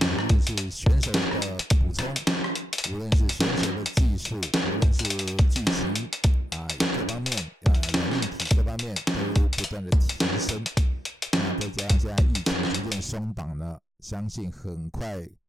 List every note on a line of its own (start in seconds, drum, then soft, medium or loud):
0.01 snare loud
0.01 closed hi-hat medium
0.19 cross-stick soft
0.29 kick loud
0.29 closed hi-hat soft
0.47 closed hi-hat soft
0.57 closed hi-hat medium
0.86 kick loud
1.03 closed hi-hat soft
1.14 snare loud
1.14 closed hi-hat medium
1.31 cross-stick soft
1.42 closed hi-hat medium
1.59 closed hi-hat soft
1.70 kick loud
1.70 closed hi-hat medium
1.99 cross-stick soft
1.99 closed hi-hat soft
2.16 closed hi-hat soft
2.27 snare loud
2.27 closed hi-hat medium
2.44 cross-stick soft
2.55 closed hi-hat soft
2.73 closed hi-hat soft
2.78 closed hi-hat medium
2.84 closed hi-hat medium
3.12 kick loud
3.12 closed hi-hat soft
3.29 closed hi-hat soft
3.40 snare loud
3.40 closed hi-hat medium
3.58 snare soft
3.63 closed hi-hat soft
3.86 closed hi-hat soft
3.97 kick loud
3.97 closed hi-hat medium
4.25 closed hi-hat soft
4.43 closed hi-hat soft
4.54 snare loud
4.54 closed hi-hat medium
4.82 kick loud
4.82 closed hi-hat soft
4.99 closed hi-hat soft
5.05 closed hi-hat medium
5.10 closed hi-hat medium
5.19 closed hi-hat soft
5.28 closed hi-hat soft
5.39 kick loud
5.39 closed hi-hat soft
5.56 closed hi-hat soft
5.67 snare loud
5.67 closed hi-hat medium
5.95 closed hi-hat soft
6.13 closed hi-hat soft
6.24 kick loud
6.24 closed hi-hat medium
6.52 closed hi-hat soft
6.70 closed hi-hat soft
6.80 snare loud
6.80 closed hi-hat medium
7.09 closed hi-hat soft
7.26 closed hi-hat soft
7.32 closed hi-hat medium
7.37 closed hi-hat medium
7.66 kick medium
7.66 closed hi-hat soft
7.74 closed hi-hat soft
7.83 closed hi-hat soft
7.89 closed hi-hat soft
7.94 snare loud
7.94 closed hi-hat medium
8.11 snare soft
8.22 closed hi-hat soft
8.40 closed hi-hat soft
8.42 closed hi-hat soft
8.45 closed hi-hat soft
8.47 closed hi-hat soft
8.49 closed hi-hat soft
8.51 kick loud
8.51 closed hi-hat medium
8.79 closed hi-hat soft
8.96 closed hi-hat soft
9.07 snare loud
9.07 closed hi-hat medium
9.36 kick medium
9.36 closed hi-hat soft
9.53 closed hi-hat soft
9.58 closed hi-hat medium
9.64 closed hi-hat medium
9.92 kick medium
9.92 closed hi-hat soft
10.09 closed hi-hat soft
10.20 snare loud
10.20 closed hi-hat medium
10.49 closed hi-hat soft
10.66 closed hi-hat soft
10.77 kick loud
10.77 closed hi-hat medium
11.05 closed hi-hat soft
11.22 closed hi-hat soft
11.33 snare loud
11.33 closed hi-hat medium
11.61 closed hi-hat soft
11.79 closed hi-hat soft
11.89 kick medium
11.89 closed hi-hat medium
12.18 kick medium
12.18 closed hi-hat soft
12.35 closed hi-hat soft
12.46 snare loud
12.46 closed hi-hat medium
12.63 snare soft
12.74 closed hi-hat soft
12.92 closed hi-hat soft